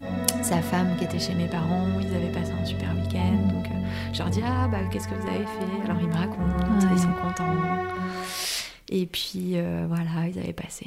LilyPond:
<<
  \new Staff \with { instrumentName = "Violin section" } { \time 4/4 \key fis \phrygian \tempo 4 = 57 << { ais'''2~ ais'''8 r4. | r1 | } \\ { e'''2.~ e'''8 r8 | r1 | } >> }
  \new Staff \with { instrumentName = "Celesta" } { \time 4/4 \key fis \phrygian r2. a''4~ | a''2 r2 | }
  \new Staff \with { instrumentName = "Violin section" } { \time 4/4 \key fis \phrygian e''1 | r4 fis''4 r4 fis''4 | }
  \new Staff \with { instrumentName = "Cello section" } { \time 4/4 \key fis \phrygian b4 g2~ g8 r8 | a2 fis'2 | }
  \new Staff \with { instrumentName = "Cello section" } { \clef bass \time 4/4 \key fis \phrygian fis,8 fis,8 fis,8 fis,8 fis,8 fis,8 fis,8 fis8 | fis,8 fis,8 fis,8 fis,8 fis,8 fis,8 fis,8 fis8 | }
  \new Staff \with { instrumentName = "Double bass section" } { \clef bass \time 4/4 \key fis \phrygian fis,,1 | fis,,4 r4 cis,4 r4 | }
>>